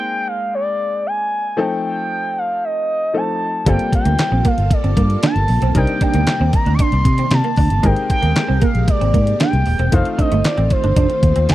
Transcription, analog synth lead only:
Already playing: G5
0.28 F5
0.55 D5
1.07 G#5
1.60 G5
1.86 G5
2.38 F5
2.65 D#5
3.17 A5
3.69 G5
3.95 G5
4.47 F5
4.73 D5
5.25 A5
5.77 G5
6.03 G5
6.55 A#5
6.74 D6
6.81 C6
7.34 A5
7.86 G5
8.11 G5
8.63 F5
8.89 D5
9.41 G5
9.93 F5
10.13 F5
10.20 D#5
10.46 D5
10.72 C5
11.50 A5

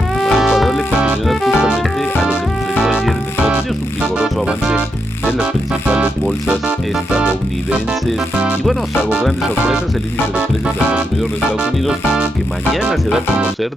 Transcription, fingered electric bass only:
0.00 A1
0.31 A1
0.62 C#2
0.93 C#2
1.24 D2
1.54 D2
1.85 F2
2.15 F2
2.46 A1
2.77 A1
3.07 C#2
3.39 C#2
3.69 D2
4.31 F2
4.62 A1
4.94 A1
5.55 C#2
5.85 C#2
6.16 D2
6.79 F2
7.11 A1
7.41 C2
8.02 E2
8.34 G2
8.64 D2
9.26 F2
9.57 A1
9.88 A1
10.50 C#2
10.81 E2
11.12 D2
11.74 F2
12.04 D2
12.36 C2
12.97 E2
13.28 G2

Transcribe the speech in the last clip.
Mario, para darle continuidad justamente a lo que sucedió ayer en Estados Unidos, un vigoroso avance de las principales bolsas estadounidenses. Y bueno, salvo grandes sorpresas, el índice de precios al consumidor de Estados Unidos, que mañana se da a conocer,